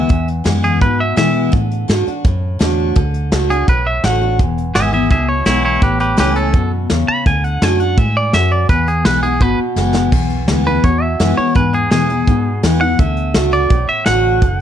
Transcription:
Already playing: E5
0.09 E2, kick, closed hi-hat
0.28 closed hi-hat
0.44 F#2 E3 G#3 B3 E4, snare, closed hi-hat
0.63 G#4, closed hi-hat
0.81 G#2 B2 B4, kick, closed hi-hat
1.00 E5
1.16 B2 E3 G#3 B3 E4 E5, snare, closed hi-hat
1.52 A2 D3, kick, closed hi-hat
1.72 closed hi-hat
1.88 G#2 D3 A3 D4 F#4, snare, closed hi-hat
2.06 D4 F#4, muted fingered electric bass stroke, closed hi-hat
2.25 F#2 A2, kick, closed hi-hat
2.59 E2 D3 A3 D4 F#4, snare, closed hi-hat
2.96 D2 D3, kick, closed hi-hat
3.14 closed hi-hat
3.32 C#2 D3 A3 D4 F#4, snare, closed hi-hat
3.49 D4 F#4 G#4, closed hi-hat
3.68 B1 A2 B4, kick, closed hi-hat
3.87 E5
4.04 A1 D3 A3 D4 F#4 F#5, snare, closed hi-hat
4.21 D4 F#4
4.39 E1 E2, kick, closed hi-hat
4.58 closed hi-hat
4.75 G#1 E3 G#3 B3 E4 G#4 E5, snare, closed hi-hat
4.92 B3 E4 G#4 E5, closed hi-hat
5.10 C#2 B2 G#4 E5, kick, closed hi-hat
5.29 E4 C#5
5.45 B1 E3 G#3 B3 E4 C#5, snare, closed hi-hat
5.65 E4 C#5
5.82 A1 A2 G4 B4, kick, closed hi-hat
6.00 G4 B4, closed hi-hat
6.17 C#2 E3 A3 C#4 E4 G4 B4, snare, closed hi-hat
6.36 A4, closed hi-hat
6.53 F#2 B2, kick, closed hi-hat
6.90 E2 C#3, snare, closed hi-hat
7.08 B5, muted fingered electric bass stroke
7.26 D2 D3 G#5, kick, closed hi-hat
7.44 F#5, closed hi-hat
7.62 F#2 D3 A3 D4 F#4 G#5, snare, closed hi-hat
7.80 D4 F#4 F#5, closed hi-hat
7.98 A2 G#3 E5, kick, closed hi-hat
8.17 D5
8.33 F#2 E5, snare, closed hi-hat
8.52 D5
8.69 E2 B4, kick, closed hi-hat
8.87 G#4, closed hi-hat
9.05 B1 E3 G#3 B3 E4 B4, snare, closed hi-hat
9.23 B3 E4 G#4, closed hi-hat
9.40 G#1 B2 B4, kick, closed hi-hat
9.76 F#1 E3 G#3 B3 E4, snare
9.95 snare
10.12 B1 E2, kick, crash
10.30 closed hi-hat
10.48 D2 E3 G#3 B3 E4, snare, closed hi-hat
10.66 B3 E4 B4, closed hi-hat
10.84 E2 B2 C#5, kick, closed hi-hat
11.02 E5
11.20 F#2 E3 G#3 B3 E4, snare, closed hi-hat
11.37 B3 E4 C#5, muted fingered electric bass stroke
11.55 E2 G#2 B4, kick, closed hi-hat
11.73 G#4, closed hi-hat
11.91 B2 E3 G#3 B3 E4 G#4, snare, closed hi-hat
12.09 B3 E4, closed hi-hat
12.27 G#2 B2, kick, closed hi-hat
12.63 E2 E3 G#3 B3 E4, snare, closed hi-hat
12.81 B3 E4 F#5
12.99 D2 D3 E5, kick, closed hi-hat
13.17 closed hi-hat
13.34 C#2 A3 D4 F#4, snare, closed hi-hat
13.52 D5, closed hi-hat
13.70 B1 A2, kick, closed hi-hat
13.89 E5, muted fingered electric bass stroke
14.06 A1 D3 A3 D4 F#4 F#5, snare, closed hi-hat
14.42 F#1 D3, kick, closed hi-hat

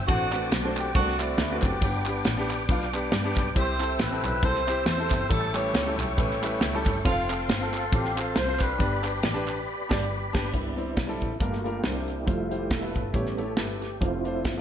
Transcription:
Already playing: C5 E5 G5
0.08 A1 A2 A3 C4 D4 F#4 C5 F#5 A5 D6, kick, ride
0.32 A3 C4 D4 F#4 B4, clap, ride
0.52 B1, snare, ride
0.64 A3 C4 D4 F#4 C5
0.76 G4, clap, ride
0.95 C2 A3 C4 D4 F#4 D5, kick, ride
1.07 snare
1.19 A3 C4 D4 E4 F#4 D5, clap, ride
1.38 D2 E4, snare, ride
1.50 A3 C4 D4 F#4 B4
1.62 F#1 B3 D4 G4, kick, clap, ride
1.82 G1 G2 B3 D4 G4 B4 D5 G5, kick, ride
2.06 B3 D4 G4, clap, ride
2.25 A1, snare, ride
2.37 B3 D4 G4
2.50 clap, ride
2.69 B1 B3 D4 F4, kick, ride
2.81 snare
2.93 B3 D4 G4, clap, ride
3.12 G2, snare, ride
3.24 B3 D4 G4
3.36 B1, kick, snare, clap, ride
3.55 C2 C3 C4 E4 G4 C5 E5 G5 E6, kick, ride
3.59 C5
3.79 C4 E4 A4, clap, ride
3.99 A1 B4, snare, ride
4.11 C4 E4 A4
4.24 B1 B4, clap, ride
4.42 C2 C4 E4 G4 A4 C5, kick, ride
4.55 snare
4.67 C4 E4 G4, clap, ride
4.86 E2 E4 G4 C5, snare, ride
4.97 C4 E4 A4
5.11 G1, kick, snare, clap, ride
5.29 A1 A2 G3 A3 C#4 E4 A4 C#6, kick, ride
5.54 G3 A3 C#4 E4 G4 B4 C#5, clap, ride
5.73 C#2, snare, ride
5.85 G3 A3 C#4 E4 A4
5.98 B1 E4 G4 C#5, clap, ride
6.17 A1 G3 A3 C#4 E4 B4, kick, ride
6.30 snare
6.42 G3 A3 C#4 E4 B4, clap, ride
6.61 C#2, snare, ride
6.73 G3 A3 C#4 E4 A4
6.86 G1, kick, clap, ride
7.04 F1 A3 C4 F4 A4 C5 F5 C6, kick, ride
7.29 C4 F4 A4, clap, ride
7.49 G1, snare, ride
7.61 C4 F4 A4
7.74 A4, clap, ride
7.91 A1 C4 F4 G4 A4, kick, ride
8.04 snare
8.15 C4 F4 A4 C5, clap, ride
8.36 C2 C5, snare, ride
8.47 C4 F4 C5
8.60 D4 G4 B4, kick, snare, clap, ride
8.77 G1 G2 D4 G4 B4 D5 B5, kick, ride
9.02 D4 G4 B4, clap, ride
9.23 A1, snare, ride
9.34 D4 G4 B4
9.48 clap, ride
9.89 G1 D4 G4 D5, kick, snare, crash
10.33 G1 D4 G4 B4, kick, snare, crash
10.53 C2 C3 G3 B3 C4 D4 E4 B4, kick, closed hi-hat
10.77 G3 C4 E4 C5, closed hi-hat
10.97 B1, kick, snare, closed hi-hat
11.07 G3 C4 E4 A4
11.21 A1, kick, closed hi-hat
11.39 G1 G2 G3 A3 A#3 D4 F4 G4 A#4, kick, closed hi-hat
11.53 snare
11.58 F#4
11.64 G3 D4 F4 G4 A#4, closed hi-hat
11.82 C2 C3 A#3 D4 E4 C5, snare, closed hi-hat
12.08 closed hi-hat
12.26 F1 G3 A3 E4 F4 C5, kick, closed hi-hat
12.49 A3 E4 F4 G4 C5, closed hi-hat
12.71 E1 A4, kick, snare, closed hi-hat
12.80 A3 E4 F4 B4
12.95 G1 A4, kick, closed hi-hat
13.12 A1 A2 G3 A3 B3 C#4 E4 G4 C#5, kick, closed hi-hat
13.25 snare
13.37 A3 E4 G4 A4 C#5, closed hi-hat
13.56 G1 A3 E4 G4 B4, snare, closed hi-hat
13.82 G4, snare, closed hi-hat
14.01 F1 F3 A3 C4 D4 E4 F4 C5, kick, closed hi-hat
14.24 A3 D4 E4 F4 C5, closed hi-hat
14.45 G1, kick, snare, closed hi-hat
14.57 A3 D4 F4

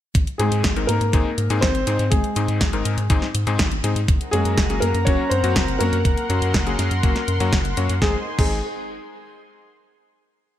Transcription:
0.15 G#1, kick, closed hi-hat
0.27 closed hi-hat
0.38 G#2 G#3 C4 D#4 G#4, closed hi-hat
0.52 G#2, closed hi-hat
0.64 G#1, kick, snare, closed hi-hat
0.76 G#2 G#3 C4 D#4 A#4, closed hi-hat
0.87 G#2 A#3 A#4, closed hi-hat
1.01 G#2, closed hi-hat
1.13 G#1 G#2 G#3 C4 D#4 G#4, kick, closed hi-hat
1.38 G#2, closed hi-hat
1.50 G#2 G#3 C4 D#4 G#4, closed hi-hat
1.61 G#1 C4 C5, kick, snare, closed hi-hat
1.75 closed hi-hat
1.87 G#2 G#3 C4 D#4 G#4, closed hi-hat
1.99 G#2, closed hi-hat
2.10 G#1 G#3 G#4, kick, closed hi-hat
2.24 closed hi-hat
2.36 G#2 G#3 C4 D#4 G#4, closed hi-hat
2.48 G#2, closed hi-hat
2.61 G#1, kick, snare, closed hi-hat
2.73 G#2 G#3 C4 D#4 A#4, closed hi-hat
2.85 G#2, closed hi-hat
2.98 G#2, closed hi-hat
3.10 G#1 G#2 G#3 C4 D#4 G#4, kick, closed hi-hat
3.22 snare
3.35 G#2, closed hi-hat
3.47 G#2 G#3 C4 D#4 G#4, closed hi-hat
3.59 G#1, kick, snare, closed hi-hat
3.72 closed hi-hat
3.84 G#2 G#3 C4 D#4 G#4, closed hi-hat
3.96 G#2, closed hi-hat
4.08 F#1 A#4 F#5 A#5, kick, closed hi-hat
4.21 closed hi-hat
4.31 F#2 F#3 G#3 A#3 C#4 F#4 G#4, closed hi-hat
4.45 F#2, closed hi-hat
4.58 F#1, kick, snare, closed hi-hat
4.70 F#3 A#3 C#4 G#4, closed hi-hat
4.80 F#2 A#3 A#4, closed hi-hat
4.94 F#2, closed hi-hat
5.05 F#1 F#3 A#3 C#4 F#4 C#5, kick, closed hi-hat
5.30 F#2 C4 C5, closed hi-hat
5.43 F#2 F#3 A#3 C#4 F#4, closed hi-hat
5.56 F#1, kick, snare, closed hi-hat
5.68 closed hi-hat
5.79 F#2 F#3 A#3 C#4 F#4 A#4, closed hi-hat
5.93 F#2, closed hi-hat
6.05 F#1 C6, kick, closed hi-hat
6.17 closed hi-hat
6.30 F#2 F#3 A#3 C#4 F#4, closed hi-hat
6.42 F#2, closed hi-hat
6.54 F#1, kick, snare, closed hi-hat
6.67 F#3 A#3 C#4 G#4, closed hi-hat
6.79 F#2, snare, closed hi-hat
6.91 F#2, closed hi-hat
7.03 F#1 F#3 A#3 C#4 F#4, kick, closed hi-hat
7.16 snare, closed hi-hat
7.28 F#2, closed hi-hat
7.40 F#2 F#3 A#3 C#4 F#4, closed hi-hat
7.53 F#1, kick, snare, closed hi-hat
7.65 closed hi-hat
7.77 F#2 F#3 A#3 C#4 F#4, closed hi-hat
7.89 F#2, closed hi-hat
8.02 G#1 G#3 C4 D#4 G#4 C5 G#5 C6, kick, snare
8.39 G#1 G#3 C4 D#4 G#4, kick, crash

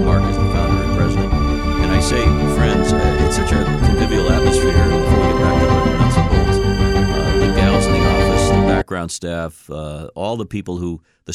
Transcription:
Already playing: G1 D3 A#3 D4 G4 A#4
0.07 G1 G2 G3 D4 G4 D6, taiko
0.22 G2 A#3 G4
0.37 G1 G2 A#3 D4, taiko low
0.53 G2 G3 G4, taiko
0.69 G1 G2 G4, taiko low
0.84 G2 A#3 D4, taiko low
0.99 G1 G2 G3 G4
1.16 G2 G3 D4 G4
1.31 D1 D2 D3 A3 D4 F#4 A4 D6, taiko
1.47 D2 D4 F#4
1.63 D2 F#3 D4
1.78 D2 D3 F#4, taiko
1.93 D2 D4 F#4, taiko low
2.09 D2 D4
2.24 D2 D3 F#4, taiko
2.39 D2 D3 A3 F#4
2.55 D2 D3 F#4 A4 A6, taiko
2.72 D2 F#3 F#4
2.87 D2 F#3 D4, taiko low
3.03 D2 D3 F#4, taiko
3.19 D2 D4 F#4, taiko low
3.34 D2 F#3 D4, taiko low
3.50 D2 D3 F#4
3.66 D2 D3 A3 F#4
3.81 E1 E2 C3 E3 G3 C4 G4 C5 G6, taiko
3.98 E2 C4 G4
4.13 E1 E2 E3 E4
4.28 E2 C3 G4, taiko
4.44 E1 E2 C4 G4, taiko low
4.59 E2 C4 E4
4.75 E1 E2 C3 G4, taiko
4.91 E2 E3 G3 G4
5.07 E1 E2 C3 C4 G4 C6, taiko
5.23 E2 E3 G4
5.38 E1 E2 E3 E4, taiko low
5.54 E2 C3 G4, taiko
5.70 E1 E2 C4 G4, taiko low-mid
5.85 E2 E3 E4, taiko high
6.01 E1 E2 C3 G4, taiko high
6.16 E2 E3 G3 G4, taiko low
6.32 G1 G2 G3 A#3 D4 G4 A#4 G6, taiko
6.47 G2 G4
6.63 G1 G2 A#3 D4
6.79 G2 G3 G4, taiko
6.95 G1 G2 G4, taiko low
7.10 G2 D4 G4
7.25 G1 G2 G3 G4, taiko
7.41 G2 G3 D4 G4
7.56 G1 G2 G3 G4 D5 D7, taiko
7.73 G2 A#3 G4
7.88 G1 G2 A#3 D4, taiko low
8.04 G2 G3 G4, taiko
8.19 G1 G2 G4, taiko low
8.35 G2 A#3 D4, taiko low
8.50 G1 G2 G3 G4
8.67 G2 G3 D4 G4

